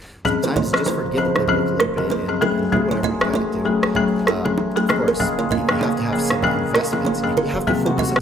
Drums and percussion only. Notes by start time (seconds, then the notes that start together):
0.25 low conga
0.44 low bongo
0.56 high bongo, low conga
0.74 cross-stick
0.86 high bongo
1.36 cross-stick, high bongo
1.48 low conga
1.80 cross-stick
1.98 low bongo
2.10 high bongo
2.42 low bongo
2.72 low conga
2.91 low bongo
3.03 high bongo, low conga
3.21 cross-stick
3.34 high bongo
3.83 cross-stick, high bongo
3.95 low conga
4.27 cross-stick
4.46 low bongo
4.58 high bongo
4.90 cross-stick, low bongo
5.20 low conga
5.39 low bongo
5.51 high bongo, low conga
5.69 cross-stick
5.81 high bongo
6.30 cross-stick, high bongo
6.42 low conga
6.74 cross-stick
6.93 low bongo
7.05 high bongo
7.37 low bongo
7.67 low conga
7.86 low bongo
7.98 high bongo, low conga